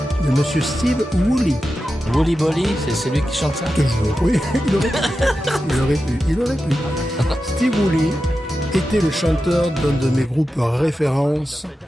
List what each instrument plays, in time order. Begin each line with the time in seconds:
Already playing: analog synth pad F#3 D4 E4 A4, analog synth lead D5, string machine D6
0.10 analog synth bass D2, clean electric guitar D3, kick, closed hi-hat, tambourine
0.23 closed hi-hat
0.36 analog synth bass D2, clean electric guitar D3, closed hi-hat, tambourine
0.48 clean electric guitar D4, snare, closed hi-hat, tambourine
0.61 analog synth bass D2, clean electric guitar D3, snare, closed hi-hat, tambourine
0.74 analog synth bass D1, clean electric guitar D3, closed hi-hat
0.87 analog synth bass D2, clean electric guitar D3, closed hi-hat, tambourine
0.99 clean electric guitar D3, closed hi-hat, tambourine
1.12 analog synth bass D2, clean electric guitar D3, kick, closed hi-hat, tambourine
1.25 closed hi-hat
1.37 analog synth bass D2, clean electric guitar F#3, closed hi-hat, tambourine
1.50 clean electric guitar D4, closed hi-hat, tambourine
1.63 analog synth bass D1, clean electric guitar D3, snare, closed hi-hat, tambourine
1.76 clean electric guitar F#3, closed hi-hat
1.88 analog synth bass D1, clean electric guitar A3, closed hi-hat, tambourine
2.01 clean electric guitar D3, closed hi-hat, tambourine
2.14 analog synth bass D2, clean electric guitar G3, analog synth pad G3 B3 B4, kick, closed hi-hat, tambourine
2.26 closed hi-hat
2.39 analog synth bass D2, clean electric guitar G3, closed hi-hat, tambourine
2.52 clean electric guitar G4, closed hi-hat, tambourine
2.65 analog synth bass D2, clean electric guitar G3, analog synth lead B4, string machine B5, snare, closed hi-hat, tambourine
2.77 analog synth bass D2, clean electric guitar G3
2.90 analog synth bass A1, clean electric guitar G3, closed hi-hat, tambourine
3.03 clean electric guitar G3, closed hi-hat, tambourine
3.15 analog synth bass D2, clean electric guitar G3, analog synth lead C#5, string machine C#6, kick, closed hi-hat, tambourine
3.28 closed hi-hat
3.41 analog synth bass D2, clean electric guitar B3, closed hi-hat, tambourine
3.54 clean electric guitar G4, snare, closed hi-hat, tambourine
3.66 analog synth bass D2, clean electric guitar G3, snare, closed hi-hat, tambourine
3.79 clean electric guitar B3, closed hi-hat
3.91 analog synth bass D2, clean electric guitar D4, analog synth lead B4, string machine B5, open hi-hat, tambourine
4.04 clean electric guitar G3, closed hi-hat, tambourine
4.17 analog synth bass D2, clean electric guitar G3, kick, closed hi-hat, tambourine
4.30 closed hi-hat
4.43 analog synth bass D2, clean electric guitar G3, closed hi-hat, tambourine
4.55 clean electric guitar G4, snare, closed hi-hat, tambourine
4.68 analog synth bass D2, clean electric guitar G3, snare, closed hi-hat, tambourine
4.81 analog synth bass D1, clean electric guitar G3
4.93 analog synth bass D2, clean electric guitar G3, analog synth lead G4, string machine G5, closed hi-hat, tambourine
5.06 clean electric guitar G3, closed hi-hat, tambourine
5.19 analog synth bass D2, clean electric guitar G3, kick, closed hi-hat, tambourine
5.32 closed hi-hat
5.44 analog synth bass D2, clean electric guitar B3, closed hi-hat, tambourine
5.57 analog synth lead F#4, clean electric guitar G4, string machine F#5, closed hi-hat, tambourine
5.70 analog synth bass D1, clean electric guitar G3, snare, closed hi-hat, tambourine
5.82 clean electric guitar B3, closed hi-hat
5.95 analog synth bass D2, clean electric guitar D4, open hi-hat, tambourine
6.08 clean electric guitar G3, closed hi-hat, tambourine
6.20 analog synth bass D2, clean electric guitar E3, analog synth pad F#3 E4 B4, kick, closed hi-hat, tambourine
6.33 closed hi-hat
6.46 analog synth bass D2, clean electric guitar E3, closed hi-hat, tambourine
6.59 clean electric guitar E4, closed hi-hat, tambourine
6.71 analog synth bass D2, clean electric guitar E3, analog synth lead B4, string machine B5, snare, closed hi-hat, tambourine
6.84 analog synth bass D2, clean electric guitar E3
6.97 analog synth bass A1, clean electric guitar E3, closed hi-hat, tambourine
7.09 clean electric guitar E3, closed hi-hat, tambourine
7.22 analog synth bass D2, clean electric guitar E3, analog synth lead C#5, string machine C#6, kick, closed hi-hat, tambourine
7.35 closed hi-hat
7.48 analog synth bass D2, clean electric guitar F#3, closed hi-hat, tambourine
7.60 clean electric guitar E4, snare, closed hi-hat, tambourine
7.73 analog synth bass D2, clean electric guitar E3, analog synth lead B4, string machine B5, snare, closed hi-hat, tambourine
7.86 clean electric guitar F#3, closed hi-hat
7.98 analog synth bass D2, clean electric guitar B3, open hi-hat, tambourine
8.11 clean electric guitar E3, closed hi-hat, tambourine
8.24 analog synth bass D2, clean electric guitar E3, analog synth lead B4, string machine B5, kick, closed hi-hat, tambourine
8.37 closed hi-hat
8.49 analog synth bass D2, clean electric guitar E3, closed hi-hat, tambourine
8.62 clean electric guitar E4, snare, closed hi-hat, tambourine
8.75 analog synth bass D2, clean electric guitar E3, analog synth lead D5, string machine D6, snare, closed hi-hat, tambourine
8.87 analog synth bass D1, clean electric guitar E3
9.00 analog synth bass D2, clean electric guitar E3, closed hi-hat, tambourine
9.13 clean electric guitar E3, closed hi-hat, tambourine
9.26 analog synth bass D2, clean electric guitar E3, analog synth lead E5, string machine E6, kick, closed hi-hat, tambourine
9.38 closed hi-hat
9.51 analog synth bass D2, clean electric guitar F#3, closed hi-hat, tambourine
9.64 clean electric guitar B3, closed hi-hat, tambourine
9.76 analog synth bass A1, clean electric guitar B3, snare, closed hi-hat, tambourine
9.89 clean electric guitar B3, closed hi-hat
10.02 analog synth bass A1, clean electric guitar E4, open hi-hat, tambourine
10.14 clean electric guitar E3, closed hi-hat, tambourine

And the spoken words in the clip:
de Monsieur Steve Woolley. Woolly Bolly, c'est c'est lui qui chante ça? Je vous en prie, il aurait pu, il aurait pu, il aurait pu. Steve Woolley était le chanteur d'un de mes groupes références,